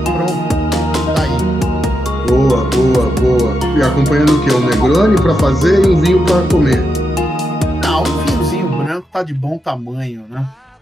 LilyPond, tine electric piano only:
\new Staff \with { instrumentName = "Tine electric piano" } { \clef bass \time 4/4 \key des \major \tempo 4 = 135 <ees bes>8 bes8 ees8 ees8 ees8 bes8 ges8 ees8 | des8 aes8 des8 des8 des8 aes4 des8 | des8 aes8 des8 des8 des8 aes8 f8 des8 | ees8 bes8 ees8 ees8 ees8 bes4 ees8 |
ees8 bes8 ees8 ees8 ees8 bes8 ges8 ees8 | }